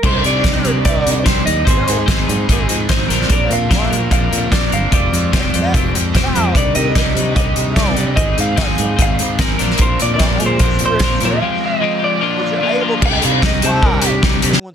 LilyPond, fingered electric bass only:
\new Staff \with { instrumentName = "Fingered electric bass" } { \clef bass \time 4/4 \key c \minor \tempo 4 = 148 c,8 c8 c,8 c8 c,8 c8 c,8 ees,8 | aes,,8 aes,8 aes,,8 aes,8 aes,,8 aes,8 aes,,8 bes,,8 | bes,,8 bes,8 bes,,8 bes,8 bes,,8 bes,8 bes,,8 g,,8 | f,,8 f,8 f,,8 f,8 f,,8 f,8 f,,8 f,8 |
c,8 c8 c,8 c8 c,8 c8 c,8 c8 | aes,,8 aes,8 aes,,8 aes,8 aes,,8 aes,8 aes,,8 bes,,8 | bes,,8 bes,8 bes,,8 bes,8 bes,,8 bes,8 bes,,8 bes,8 | r1 |
c,8 c8 c,8 c8 c,8 c8 c,8 c8 | }